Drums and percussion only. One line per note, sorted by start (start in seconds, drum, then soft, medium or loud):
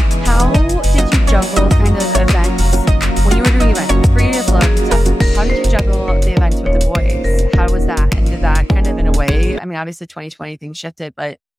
0.11 closed hi-hat medium
0.11 shaker medium
0.26 open hi-hat medium
0.26 shaker medium
0.40 closed hi-hat medium
0.40 shaker medium
0.55 kick loud
0.55 shaker medium
0.69 closed hi-hat medium
0.69 shaker medium
0.84 open hi-hat medium
0.84 shaker medium
0.98 closed hi-hat medium
0.98 shaker medium
1.13 kick loud
1.13 clap loud
1.13 shaker medium
1.27 closed hi-hat medium
1.27 shaker medium
1.42 open hi-hat medium
1.42 shaker medium
1.56 closed hi-hat medium
1.56 shaker medium
1.71 kick loud
1.71 shaker medium
1.86 closed hi-hat medium
1.86 shaker medium
2.00 open hi-hat medium
2.00 shaker medium
2.15 closed hi-hat medium
2.15 shaker medium
2.29 kick loud
2.29 clap loud
2.29 shaker medium
2.44 closed hi-hat medium
2.44 shaker medium
2.58 open hi-hat medium
2.58 shaker medium
2.73 closed hi-hat medium
2.73 shaker medium
2.87 kick loud
2.87 shaker medium
3.02 clap medium
3.02 closed hi-hat medium
3.02 shaker medium
3.17 open hi-hat medium
3.17 shaker soft
3.31 closed hi-hat medium
3.31 shaker medium
3.46 kick loud
3.46 clap loud
3.46 shaker medium
3.60 closed hi-hat medium
3.60 shaker medium
3.75 open hi-hat medium
3.75 shaker medium
3.89 closed hi-hat medium
3.89 shaker medium
4.04 kick loud
4.04 shaker medium
4.19 closed hi-hat medium
4.19 shaker medium
4.33 open hi-hat medium
4.33 shaker medium
4.48 closed hi-hat medium
4.48 shaker medium
4.62 kick loud
4.62 clap loud
4.62 shaker medium
4.77 closed hi-hat medium
4.77 shaker medium
4.91 open hi-hat medium
4.91 shaker medium
5.06 closed hi-hat medium
5.06 shaker medium
5.20 kick loud
5.20 crash medium
5.35 closed hi-hat medium
5.64 closed hi-hat medium
5.79 finger snap loud
5.79 kick loud
5.93 closed hi-hat medium
6.22 closed hi-hat medium
6.37 kick loud
6.52 closed hi-hat soft
6.81 closed hi-hat medium
6.95 finger snap loud
6.95 kick loud
7.10 closed hi-hat medium
7.39 closed hi-hat medium
7.53 kick loud
7.68 closed hi-hat medium
7.97 closed hi-hat medium
8.12 finger snap loud
8.12 kick loud
8.26 closed hi-hat medium
8.55 closed hi-hat medium
8.70 kick loud
8.85 closed hi-hat soft
9.14 closed hi-hat medium
9.28 finger snap loud
9.28 kick loud
9.43 closed hi-hat medium